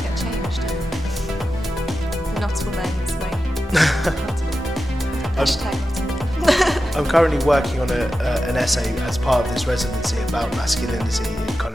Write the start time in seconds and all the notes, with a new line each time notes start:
Already playing: G4 B4 E5, downlifter
0.08 E3 E4
0.20 B1 B2 B3 E4 B4, open hi-hat, low conga, shaker
0.32 E1 E3 E4 B4, cross-stick, shaker
0.44 E3 E4, kick, shaker
0.56 B2 B3 E4 B4
0.68 E1 E3 E4 B4, cross-stick, open hi-hat, shaker
0.81 E1 E3 E4, shaker
0.92 E3 E4, kick, snare, shaker
1.05 G2 G3 G4 B4, cross-stick, low conga
1.16 E1 E3 E4, open hi-hat, shaker
1.28 E1 G2 G3 E4 G4, shaker
1.40 E3 E4 B4, kick, cross-stick, shaker
1.53 A2 A3 A4
1.64 E1 E3 E4, open hi-hat, shaker
1.77 E1 E3 E4 B4, cross-stick, shaker
1.88 G2 G3 G4, kick, snare, shaker
2.01 E3 E4
2.12 B1 E3 E4 B4, cross-stick, open hi-hat, low conga, shaker
2.24 E1 E3 E4, shaker
2.36 F#2 F#3 E4 F#4, kick, shaker
2.49 E3 E4 B4, cross-stick
2.60 E1 B2 B3 B4, open hi-hat, low conga, shaker
2.73 E1 E3 E4, shaker
2.84 E3 E4 B4, kick, cross-stick, snare, shaker
2.97 B2 B3 B4
3.08 E1 E3 E4, open hi-hat, shaker
3.20 E1 E3 E4 B4, cross-stick, shaker
3.32 E3 C4 E4 C5 E5 G5 B5, kick, shaker
3.45 G3 C4 G4
3.56 C2 G3 G4, cross-stick, open hi-hat, shaker
3.69 C2 G3 G4, shaker
3.80 C4, kick, snare, shaker
3.93 G3 G4, cross-stick
4.04 G1 E3 E4 E5, open hi-hat, low conga, shaker
4.17 C2 G3 C4 G4, shaker
4.28 G3 G4, kick, cross-stick, shaker
4.40 E3 E4 E5
4.52 C2 G3 C4 G4, open hi-hat, shaker
4.65 C2 G3 G4, cross-stick, shaker
4.76 G3 G4, kick, snare, shaker
4.89 C3 C4 C5, low conga
5.00 C2 G3 G4, cross-stick, open hi-hat, shaker
5.13 C2 C3 C4 C5, shaker
5.24 G3 C4 G4, kick, shaker
5.37 D#3 D#4 G4 D#5, cross-stick
5.48 C2 G3 G4, open hi-hat, shaker
5.60 C2 G3 C4 G4, shaker
5.72 C3 C4 G4 C5, kick, cross-stick, snare, shaker
5.85 G3 G4
5.96 G1 G3 C4 G4, open hi-hat, low conga, shaker
6.09 C2 G3 G4, cross-stick, shaker
6.20 B2 B3 B4, kick, shaker
6.33 G3 C4 G4
6.44 C2 A2 A3 C4 A4, cross-stick, open hi-hat, low conga, shaker
6.57 G1 G3 C4 G4, shaker
6.68 G3 G4 C5, kick, snare, shaker
6.81 A2 A3 C4 A4, cross-stick
6.92 C2 G3 G4, open hi-hat, shaker
7.04 G1 G3 C4 G4, shaker
7.16 D#3 B3 D#4 F#4 B4 D#5, kick, shaker
7.29 F#3 F#4, cross-stick
7.40 B1 F#3 F#4, open hi-hat, shaker
7.53 B1 F#3 B3 F#4, shaker
7.64 F#4, kick, cross-stick, snare, shaker
7.77 F#3 F#4
7.88 F#1 D#3 B3 D#4 D#5, open hi-hat, low conga, shaker
8.00 B1 F#3 F#4, cross-stick, shaker
8.12 F#3 F#4, kick, shaker
8.25 D#3 B3 D#4 D#5
8.36 B1 F#3 F#4, cross-stick, open hi-hat, shaker
8.48 B1 F#3 F#4, shaker
8.60 F#3 B3 F#4, kick, snare, shaker
8.73 B2 B3 F#4 B4, cross-stick, low conga
8.84 B1 F#3 F#4, open hi-hat, shaker
8.97 B1 B2 B3 B4, shaker
9.08 F#3 F#4, kick, cross-stick, shaker
9.21 B2 B3 B4
9.32 B1 F#3 B3 F#4, open hi-hat, shaker
9.45 B1 F#3 F#4, cross-stick, shaker
9.56 B2 B3 B4, kick, snare, shaker
9.69 F#3 B3 F#4
9.80 F#1 F#3 F#4, cross-stick, open hi-hat, low conga, shaker
9.93 B1 F#3 F#4, shaker
10.04 A2 A3 B3 A4, kick, shaker
10.17 F#3 F#4, cross-stick
10.28 B1 D#3 D#4 D#5, open hi-hat, low conga, shaker
10.41 B1 F#3 B3 F#4, shaker
10.52 F#3 F#4, kick, cross-stick, snare, shaker
10.65 D#3 D#4 D#5
10.76 B1 F#3 B3 F#4, open hi-hat, shaker
10.89 B1 F#3 F#4, cross-stick, shaker
11.00 E3 A3 E4 A4 C5 E5, kick, shaker
11.13 A3 A4
11.24 A1 A3 A4 E5, cross-stick, open hi-hat, shaker
11.37 A1 A3 A4, shaker
11.48 A4, kick, snare, shaker
11.61 A3 A4 E5, cross-stick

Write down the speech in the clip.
get changed. And the not all men's my not all. Hashtag not all men. I'm currently working on a, uh, an essay as part of this residency about masculinity in kind